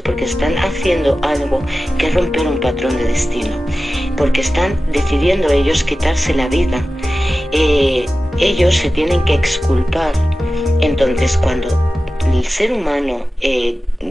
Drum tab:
SH |-x-x-x-x|-x-x-x-x|-x-x-x-x|-x-x-x-x|
BD |o-o-o-o-|o-o-o-o-|o-o-o-o-|o-o-o-o-|

SH |-x-x-x-x|-x-x-x-x|
BD |o-o-o-o-|o-o-o-o-|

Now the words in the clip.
Porque están haciendo algo que es romper un patrón de destino. Porque están decidiendo ellos quitarse la vida. Eh, ellos se tienen que exculpar. Entonces, cuando el ser humano eh,